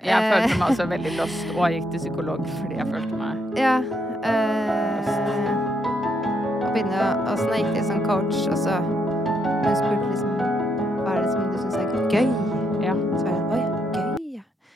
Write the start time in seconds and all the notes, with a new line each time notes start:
0.44 C#2
0.84 E3
1.23 G#3
1.62 E3
2.01 C#3
2.39 E3
2.76 A2
3.12 E4
3.52 G#4
3.91 E4 F#5
4.27 C#4 E5
4.67 E4 E5 F#5
5.06 C#3 E5 G#5
5.27 G#3
5.46 B3 G#5
5.66 G#4
5.84 B3 B5
6.03 E4 A5
6.23 G#3 G#5
6.43 C#5
6.61 B3 F#5
6.82 G#4
7.00 B3 E5
7.19 E4
7.37 A2 G#4 C#5
7.57 E3
7.76 G#3
7.95 E4
8.14 G#3
8.32 C#4
8.51 E3
8.70 E4
8.88 G#3
9.07 E4
9.26 G#3 A5
9.44 C#4 F#5
9.63 C#3 E5 G#5
9.83 G#3
10.01 B3
10.21 G#4
10.39 B3 F#5
10.59 E4
10.79 G#3
10.98 C#5
11.16 B3 E5
11.36 G#4
11.55 B3
11.73 E4 D5
11.93 A2 G#4 C#5
12.12 E3
12.32 G#3
12.51 E4
12.72 G#3
12.91 C#4
13.12 E3
13.32 E4
13.52 G#3 E5
13.73 E4
13.93 G#3 F#5
14.13 C#4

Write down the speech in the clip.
Jeg Eh. følte meg også veldig lost, og jeg gikk til psykolog fordi jeg følte meg Ja. Eh, og begynne å Åssen jeg gikk til sånn coach, og så Hun spurte liksom Hva er det som du syns er gøy? Ja. Så var det sånn Oi, gøy, ja.